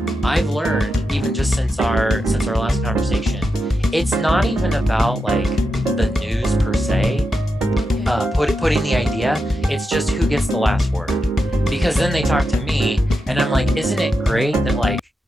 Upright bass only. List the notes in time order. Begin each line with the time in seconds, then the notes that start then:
Already playing: D#2
0.37 G#2
0.65 G#1
0.94 G#1
1.11 G1
1.24 muted upright bass stroke
1.39 C2
1.69 D#2
1.82 D#2
1.98 muted upright bass stroke
2.11 G#1
2.26 G1
2.40 F2
2.69 C#2
2.97 C#2
3.13 muted upright bass stroke
3.26 C#2
3.42 G#1
3.70 G#1
4.00 C#2
4.29 C2
4.57 G#1
5.00 C#3
5.28 C#2
5.58 C#2
5.74 C2
5.87 muted upright bass stroke
6.02 F2
6.32 G#1
6.45 G#1
6.60 muted upright bass stroke
6.74 C#2
6.90 C2
7.04 A#2
7.32 G#1
7.61 G#1
7.91 G#1
8.05 D#2
8.35 D#2
8.63 G#1
8.93 G1
9.21 D#2
9.64 G#2
9.93 G#1
10.22 G#1
10.37 G1
10.50 muted upright bass stroke
10.66 C2
10.95 D#2
11.08 D#2
11.24 muted upright bass stroke
11.38 G#1
11.52 G1
11.66 F2
11.96 C#2
12.24 C#2
12.53 C#2
12.68 G#1
12.98 G#1
13.26 C#2
13.55 C2
13.83 G#1
14.26 C#3
14.55 C#2
14.84 C#2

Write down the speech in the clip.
i've learned even just since our since our last conversation it's not even about like the news per se okay. uh put putting the idea. It's just who gets the last word. Because then they talk to me and i'm like isn't it great that like